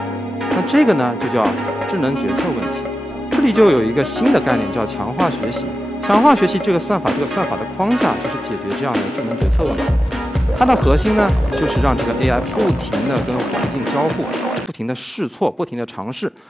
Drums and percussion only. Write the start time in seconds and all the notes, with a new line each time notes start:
0.51 snare
0.74 cross-stick
1.22 snare
1.45 snare
1.68 cross-stick
1.81 cross-stick
2.39 snare
2.85 cross-stick
3.32 snare
3.69 cross-stick
4.26 snare
4.49 cross-stick
5.20 snare
5.43 cross-stick
5.56 cross-stick
6.14 snare
6.60 cross-stick
7.08 snare
7.44 cross-stick
8.01 snare
8.24 cross-stick
8.72 snare
8.95 snare
9.18 cross-stick
9.31 cross-stick
9.42 kick, snare, closed hi-hat
9.55 closed hi-hat
9.65 open hi-hat
9.78 snare
9.88 kick, closed hi-hat
10.02 closed hi-hat
10.12 snare, open hi-hat
10.25 closed hi-hat
10.35 kick, cross-stick, snare, closed hi-hat
10.48 closed hi-hat
10.59 open hi-hat
10.72 closed hi-hat
10.82 kick, closed hi-hat
10.95 closed hi-hat
11.06 snare, open hi-hat
11.19 cross-stick
11.29 kick, snare, closed hi-hat
11.42 closed hi-hat
11.53 open hi-hat
11.76 kick, closed hi-hat
11.89 closed hi-hat
11.99 cross-stick, snare, open hi-hat
12.13 closed hi-hat
12.23 kick, snare, closed hi-hat
12.36 closed hi-hat
12.46 open hi-hat
12.59 snare, closed hi-hat
12.70 kick, closed hi-hat
12.83 closed hi-hat
12.93 cross-stick, snare, open hi-hat
13.06 cross-stick
13.17 kick, snare, closed hi-hat
13.30 closed hi-hat
13.40 snare, open hi-hat
13.63 kick, snare, closed hi-hat
13.77 closed hi-hat
13.87 snare, open hi-hat
14.00 closed hi-hat
14.10 kick, snare, closed hi-hat
14.23 closed hi-hat
14.34 snare, open hi-hat
14.47 closed hi-hat
14.57 kick, snare, closed hi-hat